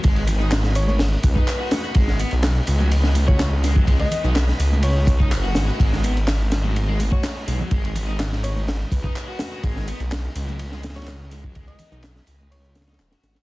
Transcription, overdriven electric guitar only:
\new Staff \with { instrumentName = "Overdriven electric guitar" } { \clef bass \time 4/4 \key gis \minor \tempo 4 = 125 gis16 gis16 r16 dis'16 r4. r16 dis'16 r16 fis'8 fis'16 | gis8 b16 r4 fis16 r16 gis16 r16 fis'16 r8 gis16 fis16 | gis16 gis16 r16 dis'16 r4. r16 dis'16 r16 fis'8 fis'16 | gis8 b16 r4 fis16 r16 gis16 r16 fis'16 r8 gis16 fis16 |
gis16 gis16 r16 dis'16 r4. r16 dis'16 r16 fis'8 fis'16 | gis8 b16 r4 fis16 r16 gis16 r16 fis'16 r8 gis16 fis16 | gis16 gis16 r16 dis'16 r4. r16 dis'16 r16 fis'8 fis'16 | }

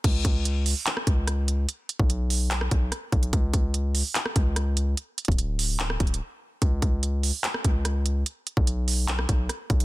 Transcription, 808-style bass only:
\new Staff \with { instrumentName = "808-style bass" } { \clef bass \time 4/4 \key b \dorian \tempo 4 = 146 cis,8 cis,4~ cis,16 r8. cis,4. | r8. b,,4.~ b,,16 b,,8 r8 b,,8 | cis,8 cis,4~ cis,16 r8. cis,4. | r8. d,,4.~ d,,16 d,,8 r4 |
cis,8 cis,4~ cis,16 r8. cis,4. | r8. b,,4.~ b,,16 b,,8 r8 b,,8 | }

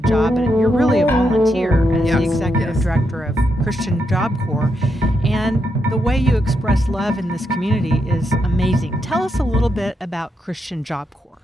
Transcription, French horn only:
\new Staff \with { instrumentName = "French horn" } { \time 4/4 \tempo 4 = 145 a8 b8 a8 b8 d'8 b8 a8 fis8 | e2. r4 | r1 | r1 |
r1 | r1 | }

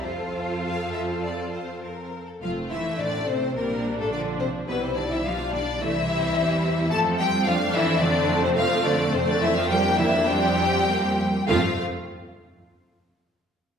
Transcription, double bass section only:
\new Staff \with { instrumentName = "Double bass section" } { \clef bass \time 4/4 \key f \major \tempo 4 = 105 f,2.~ f,8 r8 | f,,4 a,,4 bes,,2 | b,,2 c,4 e,4 | f,1 |
f,2.~ f,8 r8 | f,8 r2. r8 | }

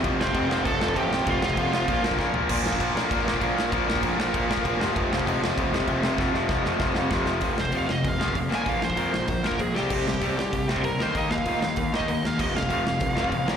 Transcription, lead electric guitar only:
\new Staff \with { instrumentName = "Lead electric guitar" } { \time 4/4 \key bes \lydian \tempo 4 = 194 r8 <c' c''>4. <a' a''>4 <g' g''>4 | <f' f''>8 <f' f''>2 r4. | r1 | r1 |
r1 | r1 | r8 c''8 f''8 ees''8 f''4 r8 aes''8 | f''8 c''2 bes'8 aes'8 g'8~ |
g'2~ g'8 r8 bes'8 c''8 | ees''8 f''2 ees''8 ees''8 f''8 | ees''8 f''2. r8 | }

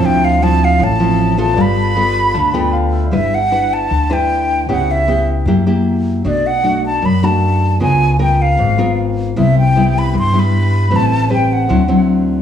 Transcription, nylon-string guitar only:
\new Staff \with { instrumentName = "Nylon-string guitar" } { \time 4/4 \key g \mixolydian \tempo 4 = 154 << { <eis bis e'>4 <f c' e'>4 r8 <f c' e'>4 <b f' a'>8~ | <b f' a'>4 <b f' a'>4 r8 <b f' a'>4. | \key g \major <d' e' b'>8 r8 <d' e' b'>4 r8 <d' e' b'>4. | <b e' g'>4 <b e' g'>4 <ais e' g'>8 <ais e' g'>4. |
<a d' fis'>8 r8 <a d' fis'>4 r8 <a d' fis'>4. | <b eis' ais'>4 <b eis' ais'>4. <b eis' ais'>4. | <g b e'>8 r8 <g b e'>4. <g b e'>4. | <c' g' b'>4 <c' g' b'>4 <fis c' e'>8 <fis c' e'>4. | } \\ { d2 a,2 | g2 d2 | g2 d2 | cis2 fis2 |
b,2 fis,2 | cis2 gis,2 | c2 g,2 | a2 d2 | } >> }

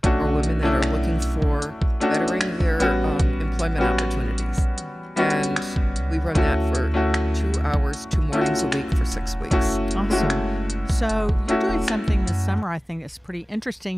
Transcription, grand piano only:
\new Staff \with { instrumentName = "Grand piano" } { \time 4/4 \key b \minor \tempo 4 = 76 <a cis' d' fis'>8. <a cis' d' e'>4. r16 <a cis' d' fis'>4 <g b cis' fis'>8~ | <g b cis' fis'>8 r16 <g b cis' fis'>4. r16 <g b cis' fis'>4~ <g b cis' fis'>16 r16 | <a cis' e' fis'>8. <a cis' e' fis'>4. r16 <a cis' e' eis' fis'>4~ <a cis' e' eis' fis'>16 r16 | <a cis' e' fis'>8. <gis a cis' e' fis'>4. r16 <a cis' e' fis'>4~ <a cis' e' fis'>16 r16 | }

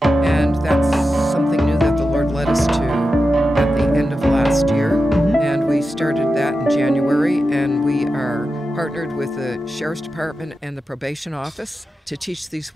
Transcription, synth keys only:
\new Staff \with { instrumentName = "Synth keys" } { \time 4/4 \key d \minor \tempo 4 = 136 <cis' cis''>8. <d' d''>16 r8 <cis' cis''>4. <d' d''>4 | <e' e''>8. <d' d''>16 r8 <e' e''>4. <d' d''>4 | <cis' cis''>8. <d' d''>16 r8 <cis' cis''>4. <d' d''>4 | <e' e''>8. <d' d''>16 r8 <e' e''>4. <d' d''>8 <cis' cis''>8 |
d'2. r4 | r1 | }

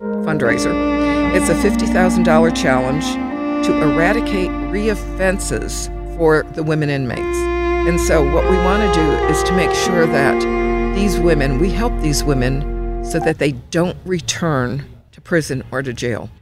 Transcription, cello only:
\new Staff \with { instrumentName = "Cello" } { \time 4/4 \key bes \mixolydian \tempo 4 = 72 r8 d'4. bes4 c'4 | d'4. r2 r8 | r8 f'4. aes'4 g'4 | f'4. r2 r8 | }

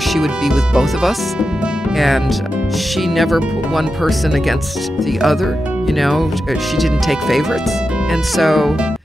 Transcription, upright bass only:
\new Staff \with { instrumentName = "Upright bass" } { \clef bass \time 4/4 \key e \minor \tempo 4 = 134 e,4 b,,8. b,,8 e4 g,8. | c,4 g,8. g,8 c4 g,,8. | fis,,4 cis,8. cis,8 fis,4 fis,8. | b,,4 fis,8. fis,8 b,16 a,,8 b,,8 dis,8 |
e,4 b,,8. b,,8 e4 dis,8. | }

